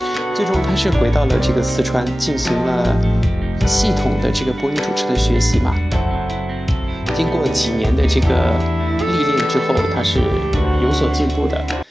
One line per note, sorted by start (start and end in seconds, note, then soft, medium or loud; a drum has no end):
0.00 0.14 B2 medium
0.00 0.14 B3 medium
0.00 0.15 B3 medium
0.00 0.16 D4 soft
0.00 0.33 D4 medium
0.00 0.57 F#4 medium
0.00 0.17 A4 medium
0.00 0.53 A4 soft
0.00 0.15 C#5 medium
0.00 1.33 C#5 medium
0.14 0.87 B2 soft
0.14 0.88 B3 soft
0.14 1.38 B3 medium
0.14 0.88 D4 soft
0.14 0.89 A4 soft
0.14 0.92 C#5 medium
0.14 finger snap medium
0.14 closed hi-hat medium
0.18 0.89 B4 soft
0.34 0.72 D4 soft
0.54 0.88 C#2 medium
0.54 0.93 E4 medium
0.54 1.11 A4 medium
0.54 closed hi-hat soft
0.73 1.38 D4 medium
0.92 1.27 A1 medium
0.92 1.11 D4 medium
0.92 1.39 C#5 medium
0.92 kick medium
0.92 closed hi-hat soft
1.12 1.31 A4 soft
1.29 2.46 C2 medium
1.29 2.03 C3 medium
1.29 2.54 C3 medium
1.29 2.03 C4 medium
1.29 2.04 D#4 soft
1.29 2.08 G4 medium
1.29 2.04 A#4 medium
1.29 kick medium
1.29 closed hi-hat medium
1.33 2.14 C4 medium
1.33 1.38 C#5 medium
1.40 2.08 D5 medium
1.50 1.87 A#3 medium
1.68 2.25 D#4 soft
1.68 closed hi-hat soft
1.88 2.54 A#3 medium
2.07 2.47 G4 medium
2.07 closed hi-hat medium
2.27 2.54 D#4 medium
2.45 2.81 F1 medium
2.45 3.18 F3 medium
2.45 3.69 F3 medium
2.45 3.19 C4 medium
2.45 3.19 G4 medium
2.45 3.22 G4 medium
2.45 3.20 A4 medium
2.45 finger snap medium
2.45 closed hi-hat medium
2.49 3.20 D#5 medium
2.65 3.02 A3 soft
2.84 3.19 A1 medium
2.84 3.41 D#4 medium
2.84 closed hi-hat soft
3.03 3.61 A3 medium
3.23 3.58 F1 medium
3.23 4.00 G4 medium
3.23 kick medium
3.23 closed hi-hat soft
3.42 3.69 D#4 medium
3.60 4.34 G1 medium
3.60 4.34 G3 medium
3.60 4.75 G3 medium
3.60 4.34 D4 medium
3.60 4.35 A4 medium
3.60 4.37 B4 medium
3.60 4.35 B4 medium
3.60 kick medium
3.60 closed hi-hat medium
3.65 4.36 F#5 medium
3.81 4.18 D4 soft
3.99 4.57 F#4 medium
3.99 closed hi-hat soft
4.19 4.95 D4 medium
4.37 4.76 B4 medium
4.37 muted fretless electric bass stroke soft
4.37 closed hi-hat medium
4.58 5.14 F#4 medium
4.76 5.49 G3 medium
4.76 5.91 G3 medium
4.76 5.49 D4 medium
4.76 5.50 A4 medium
4.76 5.52 B4 medium
4.76 5.51 B4 medium
4.76 finger snap medium
4.76 closed hi-hat medium
4.80 5.51 F#5 medium
4.96 5.33 D4 soft
5.15 5.50 A1 medium
5.15 5.71 F#4 medium
5.15 closed hi-hat soft
5.34 6.00 D4 medium
5.53 5.92 E1 medium
5.53 5.92 B4 medium
5.53 kick medium
5.53 closed hi-hat soft
5.73 6.00 F#4 soft
5.91 7.08 F#1 loud
5.91 6.65 F#3 medium
5.91 7.15 F#3 medium
5.91 6.65 E4 medium
5.91 6.68 A4 medium
5.91 6.66 A4 medium
5.91 6.66 C5 medium
5.91 6.67 F#5 medium
5.91 kick medium
5.91 closed hi-hat medium
6.11 6.48 C4 medium
6.30 6.87 E4 medium
6.30 closed hi-hat soft
6.49 7.15 C4 medium
6.68 7.06 A4 medium
6.68 kick loud
6.68 closed hi-hat medium
6.88 7.15 E4 medium
7.06 7.47 B1 medium
7.06 8.30 B2 medium
7.06 7.80 B2 medium
7.06 7.80 B3 medium
7.06 7.81 D#4 medium
7.06 7.83 G4 medium
7.06 7.81 G4 medium
7.06 7.81 A4 medium
7.06 finger snap medium
7.06 closed hi-hat medium
7.10 7.82 D5 medium
7.26 7.64 A3 medium
7.45 7.81 D2 medium
7.45 8.02 D#4 soft
7.45 closed hi-hat soft
7.64 8.41 A3 medium
7.84 8.19 D2 medium
7.84 8.23 G4 medium
7.84 kick medium
7.84 closed hi-hat soft
8.03 8.30 D#4 soft
8.22 8.96 E2 medium
8.22 8.95 E3 medium
8.22 9.37 E3 medium
8.22 8.96 D4 medium
8.22 9.04 E4 medium
8.22 8.98 G4 medium
8.22 8.97 G4 medium
8.22 8.96 F#5 medium
8.22 kick medium
8.22 closed hi-hat medium
8.26 8.97 A4 medium
8.42 8.80 A3 medium
8.60 9.18 D4 medium
8.60 closed hi-hat soft
8.81 9.57 A3 medium
8.99 9.37 G4 medium
8.99 9.78 A4 loud
8.99 muted fretless electric bass stroke soft
8.99 closed hi-hat medium
9.19 9.76 D4 medium
9.38 11.33 E3 medium
9.38 10.11 E3 medium
9.38 10.12 D4 soft
9.38 10.14 G4 soft
9.38 10.13 G4 medium
9.38 10.12 F#5 soft
9.38 finger snap loud
9.38 closed hi-hat medium
9.42 10.13 B4 medium
9.57 9.95 A3 medium
9.76 10.12 F#2 medium
9.76 10.34 D4 medium
9.76 9.94 A4 medium
9.76 closed hi-hat soft
9.96 10.73 A3 medium
10.15 10.50 C#2 medium
10.15 10.54 G4 medium
10.15 10.52 G4 medium
10.15 kick medium
10.15 closed hi-hat soft
10.35 10.76 D4 soft
10.53 11.83 D2 medium
10.53 11.26 D3 medium
10.53 11.69 D3 medium
10.53 11.27 D4 medium
10.53 11.27 E4 soft
10.53 11.29 F#4 medium
10.53 11.37 F#4 medium
10.53 11.28 F#4 medium
10.53 kick loud
10.53 closed hi-hat medium
10.57 10.62 B4 medium
10.64 11.31 C5 medium
10.73 11.10 C4 medium
10.91 11.50 E4 medium
10.91 closed hi-hat soft
11.11 11.83 C4 medium
11.30 11.69 F#4 medium
11.30 closed hi-hat medium
11.50 11.83 E4 medium
11.68 11.83 D3 medium
11.68 11.83 D4 medium
11.68 11.83 E4 medium
11.68 11.76 F4 soft
11.68 11.83 F#4 medium
11.68 finger snap loud
11.68 closed hi-hat medium
11.72 11.83 C5 medium
11.78 11.83 F#4 medium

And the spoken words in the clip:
最终他是回到了这个四川，进行了系统的这个播音主持的学习嘛。经过几年的这个历练之后，他是有所进步的，